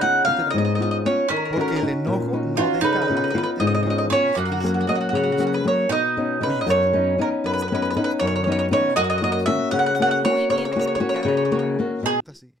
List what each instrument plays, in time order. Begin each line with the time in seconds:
Already playing: nylon-string guitar C#3, mandolin D#4
0.01 nylon-string guitar B3 C#4 F4, mandolin F#5
0.25 nylon-string guitar B3 C#4 F4, mandolin F5
0.51 nylon-string guitar G#2, mandolin D#5
0.58 mandolin D#5
0.65 mandolin D#5
0.75 nylon-string guitar B3, mandolin D#5
0.80 nylon-string guitar C#4 F4, mandolin D#5
0.91 mandolin D#5
1.05 nylon-string guitar B3 C#4 F4, mandolin C#5
1.29 nylon-string guitar D#3, mandolin C#4 A#4
1.36 mandolin A#4
1.45 mandolin A#4
1.53 nylon-string guitar C#4 D#4 F#4, mandolin A#4
1.61 mandolin A#4
1.68 mandolin A#4
1.76 mandolin A#4
1.82 nylon-string guitar C#4 D#4 F#4
2.07 nylon-string guitar A#2
2.33 nylon-string guitar C#4 D#4 F#4
2.57 nylon-string guitar C#4 D#4 F#4, mandolin F4
2.81 nylon-string guitar C#3, mandolin D#4 B4
2.93 mandolin B4
3.02 mandolin B4
3.08 nylon-string guitar B3 C#4 F4, mandolin B4
3.17 mandolin B4
3.24 mandolin B4
3.30 nylon-string guitar B3 C#4, mandolin B4
3.35 nylon-string guitar F4, mandolin B4
3.43 mandolin B4
3.60 nylon-string guitar G#2, mandolin D#5
3.67 mandolin D#5
3.75 mandolin D#5
3.83 nylon-string guitar B3 C#4 F4, mandolin D#5
3.90 mandolin D#5
3.98 mandolin D#5
4.10 nylon-string guitar B3 C#4 F4, mandolin C#4 C#5
4.35 nylon-string guitar F#2, mandolin A#3 F#4
4.45 mandolin F#4
4.52 mandolin F#4
4.60 nylon-string guitar F#3 A#3 C#4, mandolin F#4
4.66 mandolin F#4
4.74 mandolin F#4
4.81 mandolin F#4
4.87 nylon-string guitar F#3 A#3 C#4, mandolin F#4 D#5
4.95 mandolin F#4
5.01 mandolin F#4
5.09 nylon-string guitar C#3, mandolin F#4
5.15 mandolin F#4 C#5
5.23 mandolin F#4
5.32 mandolin F#4
5.38 nylon-string guitar F#3 A#3 C#4, mandolin F#4
5.47 mandolin F#4
5.54 mandolin B4
5.64 nylon-string guitar F#3 A#3 C#4, mandolin C#5
5.89 nylon-string guitar B2, mandolin D#4 D#5
6.17 nylon-string guitar B3 C#4 D#4
6.41 nylon-string guitar B3 C#4 D#4, mandolin B4
6.61 mandolin D#5
6.66 nylon-string guitar F#2, mandolin C#5
6.93 nylon-string guitar B3 C#4 D#4
7.18 nylon-string guitar B3 C#4 D#4, mandolin A#4
7.44 nylon-string guitar F#2, mandolin B4
7.53 mandolin B4
7.62 mandolin B4
7.68 nylon-string guitar B3 C#4, mandolin B4
7.73 nylon-string guitar D#4, mandolin B4
7.82 mandolin B4
7.90 mandolin B4
7.96 nylon-string guitar B3 C#4 D#4, mandolin B4
8.04 mandolin B4
8.19 nylon-string guitar F#2, mandolin C#5
8.27 mandolin C#5
8.36 mandolin C#5
8.44 nylon-string guitar B3 C#4 D#4, mandolin C#5
8.52 mandolin C#5
8.59 mandolin C#5
8.71 nylon-string guitar B3 C#4 D#4, mandolin C#5
8.96 nylon-string guitar F#2, mandolin F#4 D#5
9.04 mandolin D#5
9.10 mandolin D#5
9.18 nylon-string guitar A#3, mandolin D#5
9.22 nylon-string guitar C#4 F#4, mandolin D#5
9.32 mandolin D#5
9.46 nylon-string guitar A#3 C#4 F#4, mandolin E5
9.71 nylon-string guitar C#3, mandolin F#5
9.79 mandolin F#5
9.86 mandolin F#5
9.95 mandolin F#5
10.00 nylon-string guitar A#3 C#4 F#4, mandolin F#5
10.11 mandolin F#5
10.25 nylon-string guitar A#3 C#4 F#4, mandolin C#5
10.50 nylon-string guitar C#3, mandolin C#5
10.58 mandolin C#5
10.65 mandolin C#5
10.73 nylon-string guitar A#3 C#4 F#4, mandolin C#5
10.79 mandolin C#5
10.87 mandolin C#5
10.95 mandolin C#5
11.00 nylon-string guitar A#3 C#4 F#4, mandolin C#5
11.09 mandolin C#5
11.16 mandolin C#5
11.23 nylon-string guitar C#3, mandolin C#5
11.28 mandolin C#5
11.37 mandolin C#5
11.45 mandolin C#5
11.51 nylon-string guitar A#3 C#4 F#4, mandolin C#5
11.59 mandolin C#5
11.79 nylon-string guitar A#3 C#4 F#4
12.03 nylon-string guitar B2, mandolin G#4